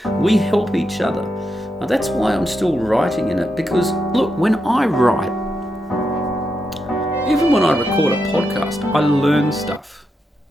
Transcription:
X:1
M:4/4
L:1/8
Q:1/4=123
K:G
V:1 name="Violin section"
z8 | z8 | z8 | z4 z c d2 |
g e d B A2 A B |]
V:2 name="Grand piano"
[B,GA]3 z [B,GA]3 z | [C_EG]3 z [CEG]3 [G,=EF]- | [G,EF]2 z2 [G,EF]3 z | [B,DF]3 z [B,DF]3 z |
[A,B,G]2 [A,B,G]2 [A,B,A]2 [A,B,G]2 |]
V:3 name="Grand piano" clef=bass
[G,,,G,,]8 | [C,,C,]6- [C,,C,] [E,,E,]- | [E,,E,]6- [E,,E,] z | [F,,,F,,]8 |
[G,,,G,,]8 |]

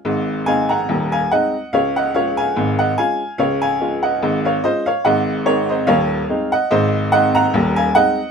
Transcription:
X:1
M:2/4
L:1/16
Q:"Swing 16ths" 1/4=72
K:Db
V:1 name="Upright piano"
[fa]2 [fa] [gb]2 [fa] [eg]2 | [df] [eg] [df] [fa]2 [eg] [fa]2 | [df] [fa]2 [eg]2 [df] [ce] [df] | [eg]2 [Bd] [ce] [df]3 [eg] |
[ce]2 [eg] [gb]2 [fa] [eg]2 |]
V:2 name="Upright piano" clef=bass
[A,,,A,,]2 [A,CE]2 [E,,,E,,]2 [A,CE]2 | [D,,D,]2 [A,DF]2 [A,,,A,,]2 [A,DF]2 | [D,,D,]2 [A,DF]2 [A,,,A,,]2 [A,DF]2 | [A,,,A,,]2 [A,CE]2 [E,,,E,,]2 [A,CE]2 |
[A,,,A,,]2 [A,CE]2 [E,,,E,,]2 [A,CE]2 |]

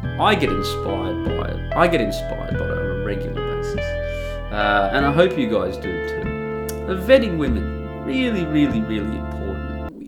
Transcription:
X:1
M:12/8
L:1/8
Q:3/8=48
K:Ephr
V:1 name="Electric slide guitar"
z ^G E G e2 B2 G d2 d | B2 A A6 z3 |]
V:2 name="Tonewheel organ"
[B,D^G=g]12 | [CEFA]12 |]
V:3 name="Upright bass" clef=bass
E,,,3 E,,,3 E,,,3 E,,,3 | D,,3 D,,3 D,,3 D,,3 |]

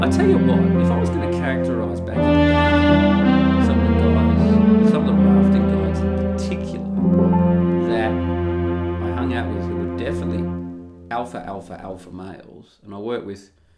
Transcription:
X:1
M:3/4
L:1/8
Q:1/4=71
K:F
V:1 name="Harp"
(3[F,,C,A,FAc] C, A, (3F c A (3c F A, | (3E,, E, G, (3G c G- (3G G G, | (3E,, E, G, (3G c G (3c G G, | [F,,F,A,Fcf]6- |
[F,,F,A,Fcf]6 |]
V:2 name="Viola section" clef=bass
G,2 F,3 z | D3 C B,2 | A,2 G,3 z | F,6- |
F,6 |]
V:3 name="Grand piano" clef=bass
[F,,C,]2 C4 | E,,2 E,4 | E,,2 C4 | [F,,F,CAca]6- |
[F,,F,CAca]6 |]
V:4 name="Cello section" clef=bass
F,,6 | E,,6- | E,,4- E,, z | F,,6- |
F,,6 |]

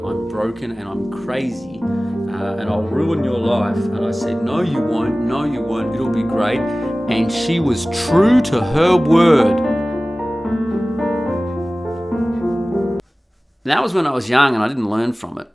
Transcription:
X:1
M:6/8
L:1/8
Q:3/8=75
K:Bb
V:1 name="Grand piano"
B,,,3 [F,B,D]3 | [K:Gm] G,, G [Bd] ^F,, A d | G,, G [Bd] [Bd] D, [Bd] | B,,, F [Bd] A,,, F [cf] |
B,,, D [Bf] [Bf] F,, [Bf] | [K:Bb] G,,, D [Bg] E,, E [cg] | D,, F [Bb] E,, G [Bb] | F,, F [Af] D,, F [Bf] |]
V:2 name="Grand piano"
B3 G, F, C | [K:Gm] B,3 A, G, A, | B, A, G, B, A, E | D3 C B, C |
D C B, z3 | [K:Bb] D3 C B, C | D3 A, G, D | C3 B, F, G, |]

